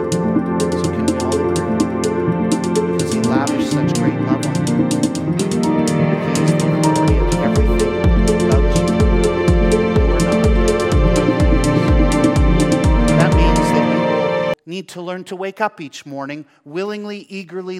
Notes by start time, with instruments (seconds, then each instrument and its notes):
Already playing: string section F2 D4 G4 A4 C5, felt piano A3 C4 A4
0.00 felt piano F4
0.11 felt piano F3, closed hi-hat
0.24 felt piano A3
0.36 felt piano C4
0.47 felt piano F4
0.60 felt piano A4, closed hi-hat
0.72 felt piano F4, closed hi-hat
0.84 felt piano F3, closed hi-hat
0.96 felt piano A3
1.08 felt piano C4, closed hi-hat
1.20 felt piano F4, closed hi-hat
1.32 felt piano A4, closed hi-hat
1.44 felt piano F4
1.56 felt piano F3, closed hi-hat
1.68 felt piano A3
1.80 felt piano C4, closed hi-hat
1.92 felt piano F4
2.04 felt piano A4, closed hi-hat
2.16 felt piano F4
2.27 felt piano F3
2.39 felt piano A3
2.52 felt piano C4, closed hi-hat
2.63 felt piano F4, closed hi-hat
2.76 felt piano A4, closed hi-hat
2.87 felt piano F4
2.99 felt piano F3, closed hi-hat
3.11 felt piano A3, closed hi-hat
3.23 string section A#2, felt piano A#3, closed hi-hat
3.35 felt piano C4
3.47 felt piano D4, closed hi-hat
3.59 felt piano C4
3.71 felt piano D3, closed hi-hat
3.83 felt piano F3
3.95 felt piano A#3, closed hi-hat
4.07 felt piano C4
4.19 felt piano D4
4.31 felt piano C4
4.43 felt piano D3, closed hi-hat
4.55 felt piano F3, closed hi-hat
4.67 felt piano A#3, closed hi-hat
4.79 felt piano C4
4.91 felt piano D4, closed hi-hat
5.03 felt piano C4, closed hi-hat
5.15 felt piano D#3, string section D#3, closed hi-hat
5.27 felt piano F3
5.32 string section A4
5.39 felt piano G3, closed hi-hat
5.47 felt piano A#3, string section G4, closed hi-hat
5.61 felt piano D#4, string section D5, closed hi-hat
5.76 felt piano A#3
5.87 felt piano D#3, closed hi-hat
5.99 felt piano F3, string section C5
6.12 felt piano G3
6.24 felt piano A#3
6.35 felt piano D#3, closed hi-hat
6.48 felt piano F3, closed hi-hat
6.60 felt piano D#3, closed hi-hat
6.72 felt piano D#3
6.84 felt piano D#4, closed hi-hat
6.96 felt piano D#3, closed hi-hat
7.08 string section F2, felt piano A4, kick, closed hi-hat
7.20 felt piano F4
7.32 felt piano F3, closed hi-hat
7.44 felt piano A3
7.56 felt piano A4, kick, closed hi-hat
7.68 felt piano F4
7.80 felt piano A4, closed hi-hat
7.92 felt piano F4
8.04 felt piano F3, kick
8.16 felt piano A3
8.28 felt piano A4, closed hi-hat
8.40 felt piano F4, closed hi-hat
8.52 felt piano A4, kick, closed hi-hat
8.63 felt piano F4
8.75 felt piano F3, closed hi-hat
8.87 felt piano A3, closed hi-hat
8.99 felt piano A4, kick, closed hi-hat
9.12 felt piano F4
9.24 felt piano A4, closed hi-hat
9.36 felt piano F4
9.48 felt piano F3, kick, closed hi-hat
9.60 felt piano A3
9.72 felt piano A4, closed hi-hat
9.83 felt piano F4
9.95 felt piano A4, kick
10.07 felt piano F4
10.20 felt piano F3, closed hi-hat
10.31 felt piano A3, closed hi-hat
10.43 felt piano A4, kick, closed hi-hat
10.56 felt piano F4
10.68 felt piano A4, closed hi-hat
10.80 felt piano F4, closed hi-hat
10.92 string section A#2, felt piano D3, kick, closed hi-hat
11.04 felt piano F3
11.16 felt piano D4, closed hi-hat
11.28 felt piano C4
11.40 felt piano D4, kick, closed hi-hat
11.52 felt piano C4
11.64 felt piano D3, closed hi-hat
11.76 felt piano F3
11.88 felt piano D4, kick
12.00 felt piano C4
12.12 felt piano D4, closed hi-hat
12.24 felt piano C4, closed hi-hat
12.36 felt piano D3, kick, closed hi-hat
12.48 felt piano F3
12.60 felt piano D4, closed hi-hat
12.72 felt piano C4, closed hi-hat
12.84 string section D#3, felt piano D#4, kick, closed hi-hat
12.96 felt piano A#3
13.08 felt piano D#3, closed hi-hat
13.19 felt piano F3, closed hi-hat
13.32 felt piano D#4, kick, closed hi-hat
13.44 felt piano A#3
13.55 felt piano D#4, closed hi-hat
13.68 felt piano A#3